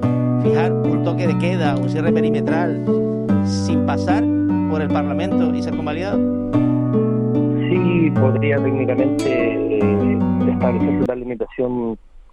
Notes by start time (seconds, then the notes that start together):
Already playing: F#3 B3
0.02 B2 D4
0.44 A3
0.84 D4
1.25 F#3
1.64 D4
2.06 A3
2.47 D4
2.87 A3
3.28 G2 D4
3.69 B3
4.09 D4
4.49 F#3
4.90 D4
5.31 B3
5.72 D4
6.12 B3
6.53 B2 D4
6.93 A3
7.35 D4
7.75 F#3
8.16 A2
8.57 C#4
8.98 D4
9.19 E4
9.39 C#4
9.81 G2
10.00 B3
10.20 F#3
10.40 B3
10.61 F#3
10.80 D4
11.02 B3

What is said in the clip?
fijar un toque de queda, un cierre perimetral, sin pasar por el Parlamento y ser convalidado? Sí podría técnicamente eh, establecerse tal limitación